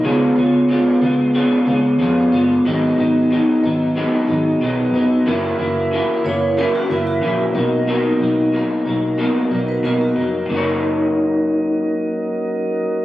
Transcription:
<<
  \new Staff \with { instrumentName = "Vibraphone" } { \time 4/4 \key fis \major \tempo 4 = 92 r1 | r1 | r4. cis''8 ais'16 fis'16 e'16 fis'8. r8 | r2 r8. b'16 ais'16 fis'8. |
r1 | }
  \new Staff \with { instrumentName = "Tonewheel organ" } { \time 4/4 \key fis \major <b eis' gis' cis''>4. r8 <b eis' gis' cis''>8 <b dis' eis' gis' cis''>4 r8 | <b fis' gis' dis''>4. r8 <b fis' gis' dis''>8 <b fis' gis' dis''>4 r8 | <cis' fis' ais' e''>4. r8 <cis' fis' ais' e''>8 <cis' fis' ais' e''>4 <b fis' ais' dis''>8~ | <b fis' ais' dis''>4 r4 <b fis' ais' dis''>8 <b fis' ais' d'' dis''>4 r8 |
<cis' fis' ais' dis''>1 | }
  \new Staff \with { instrumentName = "Clean electric guitar" } { \time 4/4 \key fis \major <cis gis b eis'>8 <gis b eis'>8 <cis gis b eis'>8 <gis b eis'>8 <cis gis b eis'>8 <gis b eis'>8 <cis gis b eis'>8 <gis b eis'>8 | <gis, dis fis b dis'>8 <fis b dis'>8 <dis fis b dis'>8 <fis b dis'>8 <gis, dis fis b dis'>8 <fis b dis'>8 <dis fis b dis'>8 <fis b dis'>8 | <fis, cis e ais e'>8 <e ais e'>8 <cis e ais e'>8 <e ais e'>8 <fis, cis e ais e'>8 <e ais e'>8 <cis e ais e'>8 <fis ais dis'>8 | <b, fis ais dis'>8 <fis ais dis'>8 <b, fis ais dis'>8 <fis ais dis'>8 <b, fis ais dis'>8 <fis ais dis'>8 <b, fis ais dis'>8 <fis ais dis'>8 |
<fis ais dis' ais' cis''>1 | }
  \new Staff \with { instrumentName = "Fingered electric bass" } { \clef bass \time 4/4 \key fis \major cis,8 cis,8. r16 cis,8. r16 cis,8 eis,8 fis,,8 | gis,,8 gis,,8. r16 gis,,8. r16 gis,,8 b,,8 eis,,8 | fis,,8 fis,,8. r16 fis,,8. r16 fis,,8 ais,,8 b,,8~ | b,,8 b,,8. r16 b,,8. r16 b,,8 b,,8 eis,,8 |
fis,,1 | }
>>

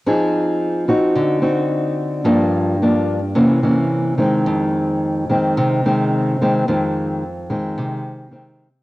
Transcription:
\new Staff \with { instrumentName = "Nylon-string guitar" } { \clef bass \time 4/4 \key f \minor \tempo 4 = 109 << { <c' ees' aes'>4. <c' ees' ges'>4 <c' ees' fis'>4. | <f bes d'>4 <f bes d'>8 r8 <e bes des'>8 <e bes des'>4 <ees aes c'>8~ | <ees aes c'>4. <ees aes c'>4 <ees aes c'>4 <ees aes c'>8 | <ees aes c'>4 r8 <ees aes c'>4. <ees aes c'>8 r8 | } \\ { f2 d2 | g,2 c2 | f,2 c2 | f,2 c2 | } >> }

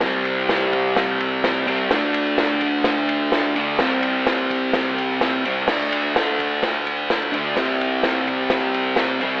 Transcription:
<<
  \new Staff \with { instrumentName = "Distorted electric guitar" } { \clef bass \time 4/4 \key c \lydian \tempo 4 = 127 <c g c'>2.~ <c g c'>8 <c g c'>8 | <d a d'>2.~ <d a d'>8 <d a d'>8 | <c g c'>2.~ <c g c'>8 <c g c'>8 | <d a d'>2.~ <d a d'>8 <d a d'>8 |
<c g c'>2.~ <c g c'>8 <c g c'>8 | }
  \new DrumStaff \with { instrumentName = "Drums" } \drummode { \time 4/4 <bd cymr sn>8 cymr8 <cymr sn>8 <bd cymr>8 <bd cymr sn>8 cymr8 <cymr sn>8 cymr8 | <bd cymr sn>8 cymr8 <cymr sn>8 <bd cymr>8 <bd cymr sn>8 cymr8 <cymr sn>8 cymr8 | <bd cymr sn>8 cymr8 <cymr sn>8 <bd cymr>8 <bd cymr sn>8 cymr8 <cymr sn>8 cymr8 | <cymc bd sn>8 cymr8 <cymr sn>8 <bd cymr>8 <bd cymr sn>8 cymr8 <cymr sn>8 cymr8 |
<bd cymr sn>8 cymr8 <cymr sn>8 <bd cymr>8 <bd cymr sn>8 cymr8 <cymr sn>8 cymr8 | }
>>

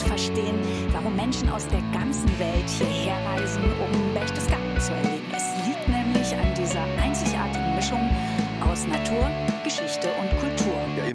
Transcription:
<<
  \new Staff \with { instrumentName = "Lead electric guitar" } { \time 4/4 \key a \major \tempo 4 = 108 a'2. r4 | r4 cis''4 b'8 a'4 b'8~ | b'8 b'8 fis''8 fis''4 r8 d''8 e''8 | cis''8 e''8 gis''8 fis''8 fis''2 |
e''4. d''8 d''4. r8 | }
  \new Staff \with { instrumentName = "Overdriven electric guitar" } { \time 4/4 \key a \major <e a cis' a'>1 | <e a cis'>8 <e a cis'>8 <e a cis'>8 <e a cis'>8 <e a cis'>8 <e a cis'>8 <e a cis'>8 <e a cis'>8 | <fis b d' fis'>8 <fis b d' fis'>8 <fis b d' fis'>8 <fis b d' fis'>8 <fis b d' fis'>8 <fis b d' fis'>8 <fis b d' fis'>8 <a cis' fis'>8 | <a cis' fis'>8 <a cis' fis'>8 <a cis' fis'>8 <a cis' fis'>8 <a cis' fis'>8 <a cis' fis'>8 <a cis' fis'>8 <a d' fis'>8 |
<a d' fis'>8 <a d' fis'>8 <a d' fis'>8 <a d' fis'>8 <a d' fis'>8 <a d' fis'>8 <a d' fis'>8 <a d' fis'>8 | }
  \new Staff \with { instrumentName = "Overdriven electric guitar" } { \time 4/4 \key a \major fis4. b,4 d8 a,8 d8 | <a, e a cis' a'>8 <a, e a cis' a'>8 <a, e a cis' a'>8 <a, e a cis' a'>8 <a, e a cis' a'>8 <a, e a cis' a'>8 <a, e a cis' a'>8 <a, e a cis' a'>8 | <b, fis b d' fis'>8 <b, fis b d' fis'>8 <b, fis b d' fis'>8 <b, fis b d' fis'>8 <b, fis b d' fis'>8 <b, fis b d' fis'>8 <b, fis b d' fis'>8 <cis fis a cis' fis'>8 | <cis fis a cis' fis'>8 <cis fis a cis' fis'>8 <cis fis a cis' fis'>8 <cis fis a cis' fis'>8 <cis fis a cis' fis'>8 <cis fis a cis' fis'>8 <cis fis a cis' fis'>8 <d a d' fis'>8 |
<d a d' fis'>8 <d a d' fis'>8 <d a d' fis'>8 <d a d' fis'>8 <d a d' fis'>8 <d a d' fis'>8 <d a d' fis'>8 <d a d' fis'>8 | }
  \new Staff \with { instrumentName = "Picked electric bass" } { \clef bass \time 4/4 \key a \major fis,4. b,,4 d,8 a,,8 d,8 | a,,8 a,,2 fis,,4. | b,,8 b,,8 r4. b,,4 cis,8 | cis,8 cis,2 a,,4 d,8~ |
d,8 d,8 r4. d,4 d,8 | }
  \new DrumStaff \with { instrumentName = "Drums" } \drummode { \time 4/4 <bd tomfh>8 tomfh16 tomfh16 sn16 tomfh16 <bd tomfh>16 tomfh16 <tomfh toml>16 tomfh16 <bd toml>8 <bd tomfh>8 <tomfh toml>16 toml16 | <cymc bd>8 bd8 <rb sn>4 rb8 bd8 <rb sn>16 sn8 sn16 | <bd rb>8 bd8 <rb sn>4 rb8 bd8 <rb sn>8 bd16 sn16 | rb8 bd8 <rb sn>4 rb8 bd8 <rb sn>8 bd8 |
rb8 bd8 <rb sn>4 rb8 bd8 <rb sn>4 | }
>>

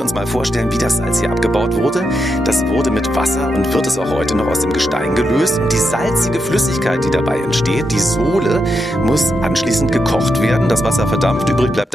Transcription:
<<
  \new Staff \with { instrumentName = "Pipe organ" } { \time 4/4 \key g \minor \tempo 4 = 61 << { r8 d''8 c''16 bes'8 d''16 ees''16 f''16 ees''16 d''16 c''16 f''16 ees''8 | d''16 c''16 bes'16 c''16 d''16 ees''16 d''16 c''16 bes'16 d''8 c''16 bes'4 | c''2 d''2 | } \\ { g'4 f'4 ees'4 g'4 | fis'4 a'4 g'2 | f'4 e'2 d'8 g'8 | } >> }
  \new Staff \with { instrumentName = "Pipe organ" } { \clef bass \time 4/4 \key g \minor <bes,, bes,>2 <c, c>2 | <d, d>4 <c, c>8 <a,, a,>8 <bes,, bes,>8 <c, c>8 <d, d>8 <bes,, bes,>16 <a,, a,>16 | <a,, a,>8 <a,, a,>8 <g,, g,>16 <f,, f,>8 <a,, a,>16 <bes,, bes,>16 <c, c>16 <bes,, bes,>16 <a,, a,>16 <g,, g,>16 <c, c>16 <bes,, bes,>8 | }
>>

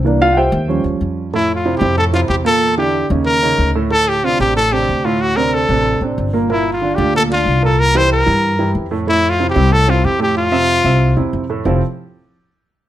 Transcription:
<<
  \new Staff \with { instrumentName = "Trumpet" } { \time 4/4 \key f \major \tempo 4 = 186 r1 | \tuplet 3/2 { e'4 f'8~ f'8 g'4 } a'8 f'8 g'8 a'8~ | a'8 g'4 r8 bes'4. r8 | a'8 g'8 f'8 g'8 a'8 g'4 f'8 |
ges'8 bes'8 a'4. r4. | \tuplet 3/2 { e'4 f'8~ f'8 g'4 } a'8 f'4 a'8 | bes'8 c''8 bes'2 r4 | \tuplet 3/2 { e'4 f'8~ f'8 g'4 } a'8 f'8 g'8 g'8 |
f'2. r4 | r1 | }
  \new Staff \with { instrumentName = "Grand piano" } { \time 4/4 \key f \major r8 <f' f''>8 <g' c'' e'' ges'' g''>4. r4. | <a, a a'>4 <c c' e'>8 <c c' e'>8 <a, a a'>8 <c c' e'>4 <bes, bes a'>8~ | <bes, bes a'>8 <d d' e'>4 <des des' ees'>4 <des des' ees'>4 <a, a a'>8 | <a, a a'>4 <c c' d'>8 <c c' d'>8 <a, a a'>8 <c c' d'>4 <a, a a'>8~ |
<a, a a'>8 <c c' d'>4 <c c' d'>4 <c c' d'>4 <bes, bes bes'>8 | <bes, bes bes'>4 <d d' f'>8 <d d' f'>8 <bes, bes bes'>8 <d d' f'>4 <bes, bes bes'>8~ | <bes, bes bes'>8 <e e' g'>4 <e e' g'>4 <e e' g'>4 <a, a a'>8 | <a, a a'>4 <c c' e'>8 <c c' e'>8 <a, a a'>8 <c c' e'>4 <a, a a'>8~ |
<a, a a'>8 <c c' e''>4 <c c' e''>4 <c c' e'>4 <a, a a'>8 | <f c' e' f' g' a'>8 r2. r8 | }
  \new Staff \with { instrumentName = "Grand piano" } { \clef bass \time 4/4 \key f \major <e bes d'>8 r4. <f g des'>2 | r1 | r1 | r1 |
r1 | r1 | r1 | r1 |
r1 | r1 | }
  \new Staff \with { instrumentName = "Upright bass" } { \clef bass \time 4/4 \key f \major c,4. ees,4 ees,8 f,4~ | f,4. f,4. e,4~ | e,4. ees,4. d,4~ | d,4. a,,4. d,4~ |
d,4. a,,4 a,,8 g,,4~ | g,,4. d,4. c,4~ | c,4. g,4. f,4~ | f,4. c,4. f,4~ |
f,4. c,4 e,8 f,4 | f,,8 r2. r8 | }
>>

